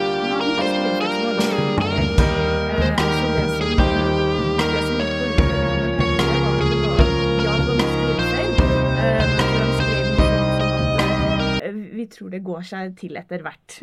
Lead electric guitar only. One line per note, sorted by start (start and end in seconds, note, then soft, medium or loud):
0.00 0.40 G4 medium
0.41 0.60 A#4 medium
0.61 0.97 C5 medium
1.01 1.55 A#4 medium
1.55 1.76 G#4 medium
1.81 2.83 A#4 soft
2.82 2.87 C5 medium
3.01 3.61 A#4 medium
3.61 3.79 G#4 medium
3.79 4.61 G4 medium
4.62 5.01 A#4 medium
5.00 5.99 C#5 medium
6.00 6.20 C#5 medium
6.20 6.60 A#4 medium
6.61 7.00 G#4 medium
7.01 7.39 A#4 medium
7.40 8.19 A#4 medium
8.19 9.19 C5 medium
9.20 9.40 C5 medium
9.41 9.80 A#4 medium
9.80 10.17 C5 medium
10.20 10.56 D#5 medium
10.61 11.42 D#5 medium
11.40 11.60 A#4 medium